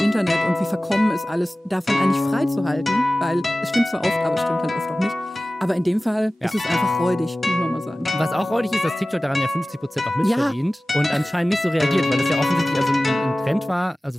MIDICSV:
0, 0, Header, 1, 2, 480
1, 0, Start_track
1, 0, Tempo, 639659
1, 1168, Time_signature, 4, 2, 24, 8
1, 1652, Tempo, 620476
1, 3572, Tempo, 674916
1, 5972, Tempo, 626305
1, 9332, Tempo, 644468
1, 10282, End_track
2, 0, Start_track
2, 0, Title_t, "Guzheng"
2, 0, Program_c, 0, 107
2, 0, Note_on_c, 0, 54, 56
2, 0, Note_on_c, 0, 61, 46
2, 0, Note_on_c, 0, 66, 39
2, 0, Note_on_c, 0, 76, 70
2, 200, Note_on_c, 0, 52, 55
2, 222, Note_off_c, 0, 76, 0
2, 225, Note_on_c, 0, 76, 88
2, 452, Note_off_c, 0, 61, 0
2, 681, Note_off_c, 0, 54, 0
2, 686, Note_on_c, 0, 71, 68
2, 689, Note_off_c, 0, 66, 0
2, 1405, Note_on_c, 0, 49, 67
2, 1424, Note_on_c, 0, 73, 86
2, 1517, Note_off_c, 0, 76, 0
2, 1645, Note_off_c, 0, 52, 0
2, 2159, Note_off_c, 0, 71, 0
2, 2162, Note_on_c, 0, 71, 87
2, 2611, Note_on_c, 0, 76, 82
2, 2836, Note_off_c, 0, 49, 0
2, 2838, Note_on_c, 0, 78, 82
2, 2893, Note_off_c, 0, 73, 0
2, 3069, Note_on_c, 0, 52, 53
2, 3074, Note_off_c, 0, 76, 0
2, 3077, Note_on_c, 0, 76, 63
2, 3327, Note_on_c, 0, 59, 44
2, 3573, Note_on_c, 0, 64, 35
2, 3732, Note_off_c, 0, 71, 0
2, 3807, Note_on_c, 0, 66, 37
2, 4039, Note_off_c, 0, 78, 0
2, 4050, Note_on_c, 0, 71, 36
2, 4290, Note_off_c, 0, 59, 0
2, 4506, Note_off_c, 0, 76, 0
2, 4531, Note_off_c, 0, 52, 0
2, 4536, Note_off_c, 0, 64, 0
2, 4782, Note_off_c, 0, 66, 0
2, 4872, Note_on_c, 0, 85, 26
2, 4915, Note_on_c, 0, 83, 29
2, 4932, Note_on_c, 0, 81, 36
2, 4964, Note_on_c, 0, 78, 39
2, 4984, Note_on_c, 0, 76, 37
2, 5007, Note_on_c, 0, 73, 42
2, 5016, Note_on_c, 0, 47, 52
2, 5024, Note_off_c, 0, 71, 0
2, 5032, Note_on_c, 0, 71, 65
2, 5522, Note_off_c, 0, 73, 0
2, 5525, Note_on_c, 0, 73, 81
2, 5767, Note_off_c, 0, 85, 0
2, 5876, Note_off_c, 0, 83, 0
2, 5963, Note_off_c, 0, 81, 0
2, 5969, Note_on_c, 0, 54, 56
2, 5985, Note_off_c, 0, 78, 0
2, 5988, Note_on_c, 0, 78, 89
2, 6227, Note_off_c, 0, 76, 0
2, 6457, Note_off_c, 0, 47, 0
2, 6485, Note_on_c, 0, 76, 78
2, 6529, Note_off_c, 0, 71, 0
2, 6952, Note_off_c, 0, 73, 0
2, 6962, Note_on_c, 0, 73, 67
2, 7218, Note_off_c, 0, 78, 0
2, 7246, Note_off_c, 0, 73, 0
2, 7246, Note_on_c, 0, 71, 67
2, 7421, Note_off_c, 0, 54, 0
2, 7444, Note_off_c, 0, 71, 0
2, 7444, Note_on_c, 0, 71, 64
2, 7806, Note_off_c, 0, 76, 0
2, 8144, Note_on_c, 0, 78, 94
2, 8260, Note_on_c, 0, 76, 89
2, 8620, Note_off_c, 0, 76, 0
2, 8623, Note_on_c, 0, 76, 74
2, 8840, Note_on_c, 0, 49, 66
2, 8858, Note_on_c, 0, 73, 78
2, 8919, Note_off_c, 0, 73, 0
2, 8922, Note_on_c, 0, 73, 57
2, 8971, Note_off_c, 0, 73, 0
2, 8974, Note_on_c, 0, 73, 63
2, 9011, Note_off_c, 0, 73, 0
2, 9013, Note_off_c, 0, 71, 0
2, 9014, Note_on_c, 0, 73, 63
2, 9079, Note_off_c, 0, 73, 0
2, 9082, Note_on_c, 0, 73, 75
2, 9133, Note_off_c, 0, 73, 0
2, 9136, Note_on_c, 0, 73, 66
2, 9185, Note_off_c, 0, 73, 0
2, 9189, Note_on_c, 0, 73, 76
2, 9231, Note_off_c, 0, 73, 0
2, 9234, Note_on_c, 0, 73, 73
2, 9316, Note_on_c, 0, 71, 84
2, 9373, Note_off_c, 0, 78, 0
2, 9375, Note_off_c, 0, 71, 0
2, 9378, Note_on_c, 0, 71, 60
2, 9441, Note_off_c, 0, 71, 0
2, 9444, Note_on_c, 0, 71, 68
2, 9497, Note_off_c, 0, 71, 0
2, 9500, Note_on_c, 0, 71, 55
2, 9558, Note_off_c, 0, 71, 0
2, 9561, Note_on_c, 0, 71, 65
2, 9603, Note_off_c, 0, 71, 0
2, 9606, Note_on_c, 0, 71, 58
2, 9644, Note_off_c, 0, 71, 0
2, 9647, Note_on_c, 0, 71, 55
2, 9699, Note_off_c, 0, 71, 0
2, 9702, Note_on_c, 0, 71, 58
2, 9782, Note_on_c, 0, 69, 88
2, 9802, Note_on_c, 0, 57, 56
2, 9926, Note_off_c, 0, 76, 0
2, 10277, Note_off_c, 0, 73, 0
2, 10282, Note_off_c, 0, 49, 0
2, 10282, Note_off_c, 0, 57, 0
2, 10282, Note_off_c, 0, 69, 0
2, 10282, Note_off_c, 0, 71, 0
2, 10282, End_track
0, 0, End_of_file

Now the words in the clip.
Internet und wie verkommen ist alles, davon eigentlich frei zu halten, weil es stimmt zwar oft, aber es stimmt halt oft auch nicht. Aber in dem Fall ja. ist es einfach räudig, muss man mal sagen. Was auch räudig ist, dass TikTok daran ja 50 Prozent auch mitverdient ja. und anscheinend nicht so reagiert, weil das ja offensichtlich also ein, ein Trend war, also